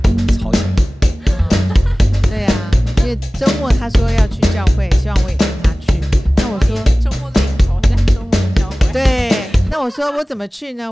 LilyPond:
<<
  \new Staff \with { instrumentName = "Upright bass" } { \clef bass \time 4/4 \key ges \lydian \tempo 4 = 123 ges,,8. ges,,16 ges,8 des,8 ees,8. f,16 ges,8 f,,8 | g,,8. g,,16 g,8 bes,,8 c,8. des,16 ees,8 g,,8 | f,,8. f,,16 f,8 c,8 c,8. des,8. ees,8 | des,8. des,16 des8 aes,,8 bes,,8 c,8 des,8 f,,8 |
ges,,8. ges,,16 ges,8 des,8 ees,8. f,8 r16 ges,16 ges,,16 | }
  \new DrumStaff \with { instrumentName = "Drums" } \drummode { \time 4/4 <hh bd>16 sn16 <hh bd>8 <hh sn>8 <hh bd>8 <hh bd>8 <hh bd>8 <hh sn>8 <hh bd>8 | <hh bd>16 sn16 <hh bd>8 <hh sn>8 <hh bd>16 sn16 <hh bd>8 hh16 hh16 <hh sn>8 <hh bd>8 | <hh bd>16 sn16 <hh bd>8 <hh sn>8 <hh bd>8 <hh bd>8 <hh bd sn>16 hh16 <hh sn>8 <hh bd>8 | <hh bd>16 sn16 <hh bd>8 <hh sn>8 <hh bd>16 sn16 <hh bd>8 <hh sn>8 <hh sn>16 hh16 <hh bd>8 |
<hh bd>16 sn16 <hh bd>8 <hh sn>8 <hh bd>16 sn16 <hh bd>8 <hh bd sn>16 hh16 <hh sn>16 hh16 <hh bd>8 | }
>>